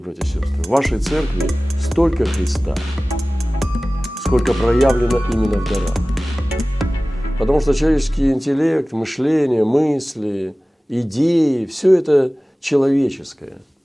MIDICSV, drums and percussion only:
0, 0, Header, 1, 2, 480
1, 0, Start_track
1, 0, Tempo, 425532
1, 239, Time_signature, 4, 2, 24, 8
1, 14542, End_track
2, 0, Start_track
2, 0, Title_t, "Drums"
2, 240, Note_on_c, 9, 36, 118
2, 241, Note_on_c, 9, 42, 86
2, 353, Note_off_c, 9, 36, 0
2, 354, Note_off_c, 9, 42, 0
2, 481, Note_on_c, 9, 37, 52
2, 594, Note_off_c, 9, 37, 0
2, 721, Note_on_c, 9, 42, 82
2, 834, Note_off_c, 9, 42, 0
2, 864, Note_on_c, 9, 42, 56
2, 960, Note_off_c, 9, 42, 0
2, 960, Note_on_c, 9, 36, 63
2, 960, Note_on_c, 9, 42, 59
2, 1073, Note_off_c, 9, 36, 0
2, 1073, Note_off_c, 9, 42, 0
2, 1200, Note_on_c, 9, 38, 119
2, 1200, Note_on_c, 9, 42, 83
2, 1312, Note_off_c, 9, 38, 0
2, 1312, Note_off_c, 9, 42, 0
2, 1344, Note_on_c, 9, 37, 61
2, 1457, Note_off_c, 9, 37, 0
2, 1585, Note_on_c, 9, 42, 56
2, 1681, Note_off_c, 9, 42, 0
2, 1681, Note_on_c, 9, 37, 53
2, 1681, Note_on_c, 9, 42, 83
2, 1794, Note_off_c, 9, 37, 0
2, 1794, Note_off_c, 9, 42, 0
2, 1921, Note_on_c, 9, 42, 57
2, 2033, Note_off_c, 9, 42, 0
2, 2160, Note_on_c, 9, 36, 127
2, 2160, Note_on_c, 9, 42, 86
2, 2272, Note_off_c, 9, 36, 0
2, 2273, Note_off_c, 9, 42, 0
2, 2400, Note_on_c, 9, 37, 48
2, 2513, Note_off_c, 9, 37, 0
2, 2544, Note_on_c, 9, 38, 39
2, 2639, Note_on_c, 9, 42, 82
2, 2657, Note_off_c, 9, 38, 0
2, 2751, Note_off_c, 9, 42, 0
2, 2782, Note_on_c, 9, 42, 57
2, 2879, Note_off_c, 9, 42, 0
2, 2879, Note_on_c, 9, 42, 59
2, 2880, Note_on_c, 9, 36, 115
2, 2992, Note_off_c, 9, 42, 0
2, 2993, Note_off_c, 9, 36, 0
2, 3119, Note_on_c, 9, 38, 125
2, 3119, Note_on_c, 9, 42, 80
2, 3231, Note_off_c, 9, 38, 0
2, 3231, Note_off_c, 9, 42, 0
2, 3359, Note_on_c, 9, 37, 52
2, 3360, Note_on_c, 9, 36, 62
2, 3472, Note_off_c, 9, 37, 0
2, 3473, Note_off_c, 9, 36, 0
2, 3503, Note_on_c, 9, 42, 56
2, 3600, Note_off_c, 9, 42, 0
2, 3600, Note_on_c, 9, 42, 86
2, 3713, Note_off_c, 9, 42, 0
2, 3840, Note_on_c, 9, 42, 60
2, 3953, Note_off_c, 9, 42, 0
2, 4080, Note_on_c, 9, 36, 127
2, 4080, Note_on_c, 9, 42, 87
2, 4086, Note_on_c, 9, 62, 81
2, 4193, Note_off_c, 9, 36, 0
2, 4193, Note_off_c, 9, 42, 0
2, 4199, Note_off_c, 9, 62, 0
2, 4228, Note_on_c, 9, 63, 106
2, 4317, Note_on_c, 9, 64, 92
2, 4320, Note_on_c, 9, 37, 47
2, 4340, Note_off_c, 9, 63, 0
2, 4429, Note_off_c, 9, 64, 0
2, 4432, Note_off_c, 9, 37, 0
2, 4559, Note_on_c, 9, 42, 88
2, 4572, Note_on_c, 9, 62, 52
2, 4672, Note_off_c, 9, 42, 0
2, 4685, Note_off_c, 9, 62, 0
2, 4704, Note_on_c, 9, 42, 58
2, 4800, Note_on_c, 9, 36, 68
2, 4801, Note_off_c, 9, 42, 0
2, 4801, Note_on_c, 9, 42, 58
2, 4804, Note_on_c, 9, 64, 92
2, 4913, Note_off_c, 9, 36, 0
2, 4913, Note_off_c, 9, 42, 0
2, 4916, Note_off_c, 9, 64, 0
2, 4937, Note_on_c, 9, 63, 78
2, 4950, Note_on_c, 9, 62, 85
2, 5041, Note_on_c, 9, 38, 127
2, 5041, Note_on_c, 9, 42, 83
2, 5050, Note_off_c, 9, 63, 0
2, 5063, Note_off_c, 9, 62, 0
2, 5153, Note_off_c, 9, 38, 0
2, 5153, Note_off_c, 9, 42, 0
2, 5184, Note_on_c, 9, 37, 60
2, 5297, Note_off_c, 9, 37, 0
2, 5425, Note_on_c, 9, 42, 56
2, 5427, Note_on_c, 9, 62, 49
2, 5522, Note_off_c, 9, 42, 0
2, 5522, Note_on_c, 9, 37, 51
2, 5522, Note_on_c, 9, 42, 84
2, 5527, Note_on_c, 9, 63, 92
2, 5539, Note_off_c, 9, 62, 0
2, 5635, Note_off_c, 9, 37, 0
2, 5635, Note_off_c, 9, 42, 0
2, 5640, Note_off_c, 9, 63, 0
2, 5755, Note_on_c, 9, 64, 98
2, 5760, Note_on_c, 9, 62, 83
2, 5761, Note_on_c, 9, 42, 54
2, 5868, Note_off_c, 9, 64, 0
2, 5873, Note_off_c, 9, 62, 0
2, 5874, Note_off_c, 9, 42, 0
2, 6001, Note_on_c, 9, 36, 127
2, 6001, Note_on_c, 9, 42, 84
2, 6113, Note_off_c, 9, 36, 0
2, 6114, Note_off_c, 9, 42, 0
2, 6146, Note_on_c, 9, 63, 98
2, 6239, Note_on_c, 9, 64, 98
2, 6242, Note_on_c, 9, 37, 52
2, 6242, Note_on_c, 9, 62, 48
2, 6259, Note_off_c, 9, 63, 0
2, 6352, Note_off_c, 9, 64, 0
2, 6355, Note_off_c, 9, 37, 0
2, 6355, Note_off_c, 9, 62, 0
2, 6385, Note_on_c, 9, 38, 41
2, 6482, Note_on_c, 9, 42, 84
2, 6498, Note_off_c, 9, 38, 0
2, 6595, Note_off_c, 9, 42, 0
2, 6625, Note_on_c, 9, 62, 67
2, 6626, Note_on_c, 9, 42, 55
2, 6720, Note_on_c, 9, 36, 107
2, 6721, Note_off_c, 9, 42, 0
2, 6721, Note_on_c, 9, 42, 58
2, 6727, Note_on_c, 9, 64, 102
2, 6738, Note_off_c, 9, 62, 0
2, 6833, Note_off_c, 9, 36, 0
2, 6834, Note_off_c, 9, 42, 0
2, 6840, Note_off_c, 9, 64, 0
2, 6869, Note_on_c, 9, 63, 71
2, 6962, Note_on_c, 9, 38, 127
2, 6962, Note_on_c, 9, 42, 78
2, 6982, Note_off_c, 9, 63, 0
2, 7075, Note_off_c, 9, 38, 0
2, 7075, Note_off_c, 9, 42, 0
2, 7109, Note_on_c, 9, 62, 50
2, 7200, Note_on_c, 9, 36, 64
2, 7202, Note_on_c, 9, 37, 54
2, 7221, Note_off_c, 9, 62, 0
2, 7313, Note_off_c, 9, 36, 0
2, 7314, Note_off_c, 9, 37, 0
2, 7346, Note_on_c, 9, 42, 54
2, 7430, Note_on_c, 9, 63, 102
2, 7441, Note_off_c, 9, 42, 0
2, 7441, Note_on_c, 9, 42, 84
2, 7447, Note_on_c, 9, 62, 78
2, 7543, Note_off_c, 9, 63, 0
2, 7554, Note_off_c, 9, 42, 0
2, 7559, Note_off_c, 9, 62, 0
2, 7680, Note_on_c, 9, 36, 121
2, 7682, Note_on_c, 9, 64, 100
2, 7793, Note_off_c, 9, 36, 0
2, 7795, Note_off_c, 9, 64, 0
2, 14542, End_track
0, 0, End_of_file